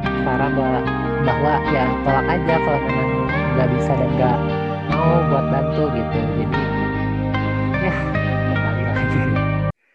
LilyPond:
<<
  \new Staff \with { instrumentName = "Analog synth pad" } { \time 4/4 \key c \minor \tempo 4 = 74 << { c'''1 | d'''1 | r1 | } \\ { <bes' g'' bes''>1~ | <bes' g'' bes''>1 | <c'' g''>1 | } >> }
  \new Staff \with { instrumentName = "Electric slide guitar" } { \time 4/4 \key c \minor g'4 aes'8 bes'8 c''8 g'8 bes'8 c''8 | d''2 ees''4. r8 | bes'4 c''8 d''8 ees''8 bes'8 c''8 d''8 | }
  \new Staff \with { instrumentName = "Clean electric guitar" } { \time 4/4 \key c \minor <c g bes ees' g'>8 <bes ees' g'>8 <bes ees'>8 <bes ees' g'>8 <c g bes ees' g'>8 <bes ees' g'>8 <g bes ees' g'>8 <bes ees' g'>8 | <ees g bes d' g'>8 <bes d' g'>8 <g bes d' g'>8 <bes d' g'>8 <ees g bes g'>8 <bes g'>8 <g bes g'>8 <bes d' g'>8 | <aes c' ees' g'>8 <c' ees' g'>8 <aes c' ees' g'>8 <c' ees' g'>8 <aes c' ees' g'>8 <c' ees' g'>8 <aes c' ees' g'>8 <c' ees' g'>8 | }
  \new Staff \with { instrumentName = "Clean electric guitar" } { \time 4/4 \key c \minor <c ees'>16 bes16 g16 ees'8 bes16 ees'16 g16 <c ees'>16 bes16 g16 ees'16 g16 bes16 ees'16 g16 | <ees d'>16 bes16 g16 d'16 g16 bes16 d'16 g16 ees16 bes16 g8 g16 bes16 d'16 g16 | <aes, ees'>16 c'16 g16 ees'16 ees16 c'16 ees'16 g16 <aes, ees'>16 c'16 g16 ees'16 ees16 c'16 ees'16 g16 | }
  \new Staff \with { instrumentName = "Picked electric bass" } { \clef bass \time 4/4 \key c \minor c,8 c,8 c,8 ees,8 c,8 c,8 c,8 d,8 | ees,8 ees,8 ees,8 g,8 ees,8 ees,8 ees,8 g,,8 | aes,,8 aes,,8 aes,,8 c,8 aes,,8 aes,,8 aes,,8 aes,,8 | }
>>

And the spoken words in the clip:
saran bahwa bahwa ya tolak aja kalau memang nggak bisa dan nggak mau buat bantu gitu. Jadi ya kembali lagi.